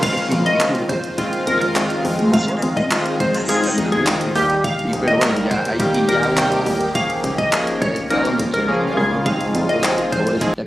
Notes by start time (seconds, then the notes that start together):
0.02 D#3 G#3 C4 F4 F5, kick, closed hi-hat, crash
0.17 closed hi-hat
0.32 F2, closed hi-hat
0.46 D#5, closed hi-hat
0.60 D#3 G#3 C4 F4, clap, closed hi-hat
0.75 closed hi-hat
0.89 F2 C5, kick, closed hi-hat
1.04 closed hi-hat
1.18 D#3 G#3 C4 F4, kick, closed hi-hat
1.33 closed hi-hat
1.47 F2 A#4, closed hi-hat
1.61 closed hi-hat
1.75 D#3 G#3 C4 F4, clap, closed hi-hat
1.90 closed hi-hat
2.05 F2, open hi-hat
2.19 closed hi-hat
2.33 D#3 G#3 C4 D#4 F4 F5, kick, closed hi-hat
2.48 closed hi-hat
2.62 F2, closed hi-hat
2.77 D#5, kick, closed hi-hat
2.91 D#3 G#3 C4 F4, clap, closed hi-hat
3.06 closed hi-hat
3.20 F2 C5, kick, closed hi-hat
3.34 closed hi-hat
3.49 D#3 G#3 C4 F4 G#4, closed hi-hat
3.64 closed hi-hat
3.78 F2, closed hi-hat
3.92 G#4, closed hi-hat
4.06 D#3 G#3 C4 F4, clap, closed hi-hat
4.21 closed hi-hat
4.35 D#2 D#3 G3 A#3 G4, open hi-hat
4.50 closed hi-hat
4.64 F5, kick, closed hi-hat
4.79 closed hi-hat
4.93 D#2, closed hi-hat
5.08 D#5, closed hi-hat
5.22 D#3 G3 A#3 A#4, clap, closed hi-hat
5.36 closed hi-hat
5.51 D#2 C5, kick, closed hi-hat
5.65 closed hi-hat
5.79 D#3 G3 A#3 G4, kick, closed hi-hat
5.94 closed hi-hat
6.08 D#2 A#4, closed hi-hat
6.23 closed hi-hat
6.37 D#3 G3 A#3 G4, clap, closed hi-hat
6.52 closed hi-hat
6.66 D#2, open hi-hat
6.81 closed hi-hat
6.95 C#3 F3 A#3 C#4 F4 G#4 F5, kick, closed hi-hat
7.10 closed hi-hat
7.24 C#2, closed hi-hat
7.38 D#5, kick, closed hi-hat
7.52 F3 A#3 C#4 G#4, clap, closed hi-hat
7.67 closed hi-hat
7.82 C#2 C#5, kick, closed hi-hat
7.96 closed hi-hat
8.10 F3 A#3 C#4 D#4 A#4, closed hi-hat
8.25 closed hi-hat
8.39 C#2, kick, closed hi-hat
8.54 A#4, closed hi-hat
8.68 F3 A#3 C#4 G#4
8.97 C#2 G#4
9.26 D#3 F3 G#3 C4 D#4 G#4 F5, kick, closed hi-hat
9.41 closed hi-hat
9.55 F2, closed hi-hat
9.69 D#5, closed hi-hat
9.83 F3 C4 D#4 G#4, clap, closed hi-hat
9.98 closed hi-hat
10.12 F2 C5, kick, closed hi-hat
10.27 closed hi-hat
10.41 F3 C4 D#4 G#4, kick, closed hi-hat